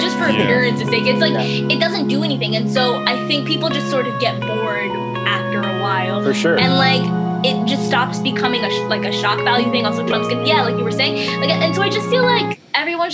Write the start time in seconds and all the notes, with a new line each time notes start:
Already playing: C#3 G#3 B3 F4 B4
0.85 G#3 B4
2.76 D#5
3.71 B2 C#5
4.22 G#3
4.42 B4
4.90 A#5
5.15 C#5
5.34 G#4
5.63 D#5
6.57 F3 F#5
6.79 C#6
8.45 B4
9.36 A#2 C#5
9.55 F3 A#3
10.11 D#5
10.25 C#4
10.50 G#3
11.28 C#5
12.23 G#4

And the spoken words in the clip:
just for Yeah. appearance's sake. It's like Yeah. it doesn't do anything, and so I think people just sort of get bored after a while, For sure. and like it just stops becoming a sh- like a shock value thing. Also, Yeah. Trump's gonna yeah, like you were saying, like, and so I just feel like everyone's